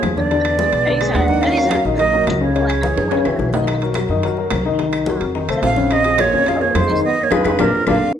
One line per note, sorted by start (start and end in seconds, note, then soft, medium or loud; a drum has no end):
0.00 0.67 E2 medium
0.00 0.12 F3 medium
0.00 0.12 F4 medium
0.00 0.12 G#4 medium
0.00 high bongo soft
0.00 low bongo medium
0.00 high conga medium
0.00 high timbale medium
0.00 low timbale medium
0.00 claves medium
0.15 0.28 D3 medium
0.15 1.15 B3 medium
0.15 0.28 D4 medium
0.15 1.15 D5 medium
0.15 0.29 D5 medium
0.15 high bongo soft
0.15 high conga medium
0.31 0.54 D3 medium
0.31 0.54 D4 medium
0.31 0.54 D5 medium
0.31 high bongo medium
0.31 high conga soft
0.31 high timbale medium
0.45 high bongo soft
0.45 high conga soft
0.45 high timbale medium
0.45 claves medium
0.58 0.81 G#3 medium
0.58 0.82 G#4 medium
0.58 0.82 B4 medium
0.58 high bongo soft
0.58 high conga medium
0.58 low timbale medium
0.73 1.12 B1 medium
0.73 high bongo soft
0.73 high conga soft
0.73 high timbale medium
0.87 0.98 D3 medium
0.87 0.98 D4 medium
0.87 0.98 D5 medium
0.87 high bongo medium
0.87 high conga soft
1.00 1.24 G#3 medium
1.00 1.24 G#4 medium
1.00 1.24 B4 medium
1.00 high conga soft
1.00 high timbale medium
1.00 claves medium
1.14 1.79 D#2 medium
1.14 1.43 D4 medium
1.14 1.43 F#5 medium
1.14 high bongo soft
1.14 low bongo medium
1.14 high conga soft
1.14 high timbale medium
1.14 low timbale medium
1.28 1.52 D#3 medium
1.28 1.52 D#4 medium
1.28 1.52 D#5 medium
1.28 high bongo soft
1.28 high conga medium
1.42 1.85 C#4 loud
1.42 1.84 F5 loud
1.42 high bongo medium
1.42 high conga soft
1.42 high timbale medium
1.42 claves medium
1.57 1.69 F#3 medium
1.57 1.69 F#4 medium
1.57 1.69 A#4 medium
1.57 high bongo soft
1.57 high conga soft
1.57 high timbale medium
1.71 1.83 F#3 medium
1.71 1.83 F#4 medium
1.71 1.83 A#4 medium
1.71 high bongo medium
1.71 high conga medium
1.71 high timbale medium
1.71 low timbale medium
1.71 claves medium
1.85 2.24 A#1 medium
1.85 1.97 D#3 medium
1.85 1.97 D#4 medium
1.85 1.97 D#5 medium
1.85 high bongo soft
1.85 high conga soft
1.98 2.10 F#3 medium
1.98 2.24 A#3 medium
1.98 2.10 F#4 medium
1.98 2.10 A#4 medium
1.98 2.24 D#5 medium
1.98 high bongo medium
1.98 high conga soft
1.98 high timbale medium
2.13 2.36 F#3 medium
2.13 2.36 F#4 medium
2.13 2.36 A#4 medium
2.13 high conga soft
2.27 2.91 C#2 medium
2.27 high bongo soft
2.27 low bongo medium
2.27 high conga medium
2.27 high timbale medium
2.27 low timbale medium
2.27 claves medium
2.40 2.52 C#3 medium
2.40 3.49 G#3 medium
2.40 2.53 C#4 medium
2.40 3.49 C#5 medium
2.40 2.53 C#5 medium
2.40 high bongo soft
2.55 2.78 C#3 medium
2.55 2.78 C#4 medium
2.55 2.78 C#5 medium
2.55 high bongo medium
2.55 high conga soft
2.55 high timbale medium
2.69 high bongo soft
2.69 high conga soft
2.69 high timbale medium
2.69 claves medium
2.83 3.06 E3 medium
2.83 3.06 E4 medium
2.83 3.07 G#4 medium
2.83 high bongo soft
2.83 high conga medium
2.83 low timbale soft
2.97 3.23 F#2 medium
2.97 high bongo soft
2.97 high conga soft
2.97 high timbale medium
3.11 3.23 C#3 medium
3.11 3.23 C#4 medium
3.11 3.23 C#5 medium
3.11 high bongo medium
3.11 high conga soft
3.11 high timbale medium
3.25 3.38 C2 medium
3.25 3.48 E3 medium
3.25 3.49 E4 medium
3.25 3.49 F#4 medium
3.25 high conga soft
3.25 high timbale medium
3.25 claves medium
3.39 4.03 B1 medium
3.39 high bongo soft
3.39 low bongo medium
3.39 high conga soft
3.53 3.76 D#3 medium
3.53 3.77 D#4 medium
3.53 3.77 D#5 medium
3.53 high bongo soft
3.53 high conga medium
3.53 low timbale loud
3.67 high bongo medium
3.67 high conga soft
3.67 high timbale medium
3.67 claves medium
3.81 3.93 F#3 medium
3.81 3.93 F#4 medium
3.81 3.94 A#4 medium
3.81 high bongo soft
3.81 high conga soft
3.81 high timbale medium
3.94 4.07 F#3 medium
3.94 4.07 F#4 medium
3.94 4.07 A#4 medium
3.94 high bongo medium
3.94 high conga medium
3.94 high timbale medium
3.94 low timbale medium
3.94 claves medium
4.08 4.48 F#2 medium
4.08 4.21 D#3 medium
4.08 4.21 D#4 medium
4.08 4.21 D#5 medium
4.08 high bongo soft
4.08 high conga soft
4.22 4.35 F#3 medium
4.22 4.35 F#4 medium
4.22 4.36 A#4 medium
4.22 high bongo medium
4.22 high conga soft
4.22 high timbale medium
4.37 4.61 F#3 medium
4.37 4.61 F#4 medium
4.37 4.61 A#4 medium
4.37 high conga soft
4.50 5.16 C2 medium
4.50 high bongo soft
4.50 low bongo medium
4.50 high conga medium
4.50 high timbale medium
4.50 low timbale medium
4.50 claves medium
4.66 4.77 D#3 medium
4.66 4.77 D#4 medium
4.66 4.77 D#5 medium
4.66 high bongo soft
4.79 5.02 D#3 medium
4.79 5.03 D#4 medium
4.79 5.03 D#5 medium
4.79 high bongo medium
4.79 high conga soft
4.79 high timbale medium
4.93 high bongo soft
4.93 high conga soft
4.93 high timbale medium
4.93 claves medium
5.06 5.30 F#3 medium
5.06 5.30 F#4 medium
5.06 5.31 A#4 medium
5.06 high bongo medium
5.06 high conga medium
5.06 low timbale medium
5.20 5.47 F2 medium
5.20 high bongo soft
5.20 high conga soft
5.20 high timbale medium
5.35 5.46 D#3 medium
5.35 5.47 D#4 medium
5.35 5.47 D#5 medium
5.35 high bongo medium
5.35 high conga soft
5.48 5.62 C2 medium
5.48 5.72 A3 medium
5.48 5.72 A4 medium
5.48 5.73 C5 medium
5.48 high conga soft
5.48 high timbale medium
5.48 claves medium
5.62 6.27 A#1 medium
5.62 5.92 C4 medium
5.62 5.94 F5 loud
5.62 high bongo soft
5.62 low bongo medium
5.62 high conga soft
5.62 high timbale medium
5.62 low timbale medium
5.76 6.00 C#3 medium
5.76 6.00 C#4 medium
5.76 6.00 C#5 medium
5.76 high bongo soft
5.76 high conga medium
5.90 6.22 C4 medium
5.90 6.22 D#5 loud
5.90 high bongo medium
5.90 high conga soft
5.90 high timbale medium
5.90 claves medium
6.04 6.17 F3 medium
6.04 6.17 F4 medium
6.04 6.17 G#4 medium
6.04 high bongo soft
6.04 high conga soft
6.04 high timbale medium
6.18 6.30 F3 medium
6.18 6.50 A#3 medium
6.18 6.30 F4 medium
6.18 6.31 G#4 medium
6.18 6.50 C#5 medium
6.18 high bongo medium
6.18 high conga medium
6.18 high timbale medium
6.18 low timbale medium
6.18 claves medium
6.33 6.72 F2 medium
6.33 6.45 C#3 medium
6.33 6.45 C#4 medium
6.33 6.45 C#5 medium
6.33 high bongo soft
6.33 high conga soft
6.46 6.59 F3 medium
6.46 6.64 C#4 medium
6.46 6.59 F4 medium
6.46 6.59 G#4 medium
6.46 6.63 F5 medium
6.46 high bongo medium
6.46 high conga soft
6.46 high timbale medium
6.61 6.84 F3 medium
6.61 6.78 A#3 medium
6.61 6.84 F4 medium
6.61 6.84 G#4 medium
6.61 6.78 C#5 medium
6.61 high conga soft
6.75 7.01 F2 medium
6.75 7.04 G#3 medium
6.75 7.03 C5 medium
6.75 high bongo soft
6.75 low bongo medium
6.75 high conga medium
6.75 high timbale medium
6.75 low timbale medium
6.75 claves medium
6.90 7.01 D#3 medium
6.90 7.01 D#4 medium
6.90 7.02 D#5 medium
6.90 high bongo soft
6.90 high conga medium
7.04 7.24 B3 medium
7.04 7.25 D#5 loud
7.23 7.33 A#3 medium
7.23 7.34 C#5 medium
7.31 7.41 F2 medium
7.31 7.61 G#3 medium
7.31 7.40 D#4 medium
7.31 7.40 F4 loud
7.31 7.40 G#4 loud
7.31 7.62 B4 medium
7.31 high bongo medium
7.31 high conga loud
7.31 high timbale medium
7.31 claves loud
7.45 7.55 F2 medium
7.45 7.54 D#4 medium
7.45 7.54 F4 medium
7.45 7.54 G#4 medium
7.45 high bongo loud
7.45 high conga loud
7.45 high timbale medium
7.45 claves medium
7.59 7.70 A#1 medium
7.59 7.87 F3 medium
7.59 7.68 A#3 loud
7.59 7.68 D4 loud
7.59 7.68 F4 medium
7.59 7.87 A#4 medium
7.59 high bongo medium
7.59 high conga medium
7.59 high timbale loud
7.59 claves medium
7.87 7.97 A#1 medium
7.87 8.13 D3 medium
7.87 7.96 A#3 loud
7.87 7.96 D4 loud
7.87 7.96 F4 loud
7.87 8.13 F5 medium
7.87 high bongo medium
7.87 high conga medium
7.87 high timbale medium
7.87 claves medium